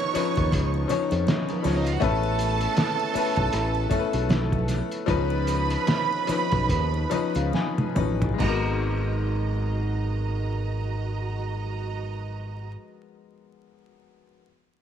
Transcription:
Already playing: french horn section C#3 F3 B3 D#4, grand piano F3 C#4 D#4 B4, string section C#5 C#6
0.00 muted triangle
0.14 grand piano F3 C#4 D#4 B4, muted fingered electric bass stroke, closed hi-hat, triangle
0.36 fingered electric bass D#2, kick, closed hi-hat, muted triangle
0.52 fingered electric bass C#2, kick, closed hi-hat, muted triangle
0.74 muted triangle
0.88 grand piano F3 C#4 D#4 C#5, closed hi-hat, muted conga, low conga, triangle
1.11 fingered electric bass F2, closed hi-hat, muted triangle
1.27 snare, closed hi-hat, high conga, muted triangle
1.39 string section G#3 G#4
1.49 string section A#3 A#4, closed hi-hat, high conga, muted triangle
1.57 string section B3 B4
1.62 fingered electric bass C#2, grand piano F3 C#4 D#4 C#5, string section C#4 C#5, snare, open hi-hat, high conga, triangle
1.76 string section D#4 D#5
1.86 string section F4 F5, closed hi-hat, muted triangle
1.94 string section F#4 F#5
2.00 fingered electric bass A1, grand piano A3 C#4 A4 B4, french horn section A3 E4, string section A4 A5, kick, closed hi-hat, muted conga, muted triangle
2.24 muted triangle
2.39 closed hi-hat, triangle
2.61 closed hi-hat, muted triangle
2.77 snare, closed hi-hat, high conga, muted triangle
3.00 muted triangle
3.13 grand piano A3 C#4 A4 B4, muted fingered electric bass stroke, open hi-hat, triangle
3.36 fingered electric bass B1, kick, closed hi-hat, muted triangle
3.53 fingered electric bass A1, closed hi-hat, muted triangle
3.75 muted triangle
3.89 grand piano A3 C#4 A4, kick, closed hi-hat, muted conga, low conga, triangle
3.99 grand piano B4
4.13 fingered electric bass B1, closed hi-hat, muted triangle
4.29 snare, closed hi-hat, high conga, muted triangle
4.52 kick, high conga, muted triangle
4.68 snare, closed hi-hat, high conga, triangle
4.91 closed hi-hat, muted triangle
5.06 fingered electric bass C#2, french horn section C#3 F3 D#4, grand piano F3 C#4 D#4 B4, string section B4 B5, kick, closed hi-hat, muted conga, muted triangle
5.30 muted triangle
5.47 closed hi-hat, triangle
5.70 closed hi-hat, muted triangle
5.87 snare, closed hi-hat, high conga, muted triangle
6.13 muted triangle
6.27 grand piano F3 C#4 D#4 B4, muted fingered electric bass stroke, snare, closed hi-hat, triangle
6.52 fingered electric bass B1, kick, closed hi-hat, muted triangle
6.69 fingered electric bass D#2, kick, closed hi-hat, muted conga, muted triangle
6.94 muted triangle
7.10 grand piano F3 C#4 D#4 B4 D#5, closed hi-hat, muted conga, low conga, triangle
7.35 fingered electric bass C#2, grand piano F5, closed hi-hat, muted triangle
7.53 grand piano G#5, snare, high conga, muted triangle
7.78 high tom, high conga, muted triangle
7.95 fingered electric bass A1, grand piano F3 C#4 D#4 B4 B5, mid tom, high conga, triangle
8.22 floor tom, muted triangle
8.34 grand piano G#3
8.38 fingered electric bass G#1, french horn section B2 F#3 G#3 D#4 A#4, grand piano B3, string section F#4 D#5 A#5, kick, crash, muted conga, muted triangle
8.43 grand piano F#4
8.48 grand piano A#4

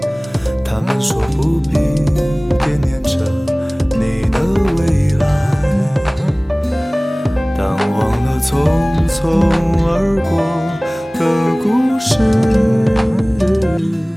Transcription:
Already playing: tine electric piano C3 G3 D#4 C5
0.02 upright piano D5, closed hi-hat
0.24 closed hi-hat
0.34 808-style bass C2, kick, closed hi-hat
0.45 upright piano C5, closed hi-hat
0.78 808-style bass G3
0.89 upright piano G#4, clap
1.10 808-style bass C2, upright piano G4, kick, cross-stick
1.21 clap
1.32 closed hi-hat
1.42 closed hi-hat
1.64 closed hi-hat
1.73 808-style bass F1, tine electric piano C3 G#3 F4, upright piano D5, kick, closed hi-hat
1.77 tine electric piano C5
1.97 808-style bass G#1, closed hi-hat
2.07 808-style bass F1, kick, closed hi-hat
2.18 upright piano C5, closed hi-hat
2.29 808-style bass G#1
2.51 808-style bass F1, upright piano C5, kick
2.61 clap
2.72 808-style bass C2
2.83 808-style bass F1, kick
3.04 808-style bass F2, upright piano D5, closed hi-hat
3.12 closed hi-hat
3.19 closed hi-hat
3.26 upright piano C5, closed hi-hat
3.47 upright piano D5, closed hi-hat
3.69 closed hi-hat
3.80 808-style bass F1, kick, closed hi-hat
3.91 upright piano C5, closed hi-hat
4.23 808-style bass F1, kick
4.34 upright piano A#4, clap
4.45 808-style bass G#1
4.55 808-style bass F1, upright piano G#4, kick, cross-stick
4.66 clap
4.76 808-style bass F2, tine electric piano C3 G#3 F4 C5, closed hi-hat
4.88 808-style bass F1, kick, closed hi-hat
5.10 closed hi-hat
5.20 808-style bass C2, upright piano D5, soft synth lead G5, kick
5.42 808-style bass C3
5.53 808-style bass C2, kick
5.63 upright piano C5
5.74 808-style bass C3
5.96 808-style bass C2, upright piano C5, kick
6.07 clap
6.18 808-style bass G3
6.28 808-style bass C2, kick
6.50 808-style bass D2, upright piano D5
6.71 upright piano C5, soft synth lead F5
6.93 upright piano D5, soft synth lead D#5
7.25 808-style bass C2, kick
7.36 upright piano C5, soft synth lead G5
7.69 808-style bass G3
7.79 upright piano G#4, clap
8.01 808-style bass C2, upright piano G4, kick, cross-stick
8.12 clap
8.66 808-style bass F1, upright piano D5, soft synth lead G#5, kick
8.87 808-style bass G#1
8.98 808-style bass F1, kick
9.09 upright piano C5
9.20 808-style bass G#1
9.41 808-style bass F1, upright piano C5, kick
9.52 clap
9.63 808-style bass C2
9.74 808-style bass F1, kick
9.95 upright piano D5
10.17 808-style bass F2, upright piano C5, soft synth lead G5
10.38 upright piano D5, soft synth lead F5
10.81 upright piano C5, soft synth lead G#5
11.25 upright piano A#4
11.46 upright piano G#4
11.68 soft synth lead G5
11.89 soft synth lead F5
12.08 808-style bass C2, tine electric piano C3 G3 D#4, upright piano D5, soft synth lead G5, kick, closed hi-hat
12.13 tine electric piano C5
12.33 808-style bass C3, closed hi-hat
12.43 808-style bass C2, kick, closed hi-hat
12.54 upright piano C5, closed hi-hat
12.65 808-style bass C3
12.86 808-style bass C2, upright piano C5, kick
12.97 clap
13.08 808-style bass G3
13.19 808-style bass C2, kick
13.40 808-style bass D2, upright piano D5, closed hi-hat
13.48 closed hi-hat
13.55 closed hi-hat
13.62 upright piano C5, soft synth lead F5, closed hi-hat

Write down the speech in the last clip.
他们说不必惦念着你的未来，淡忘了匆匆而过的故事。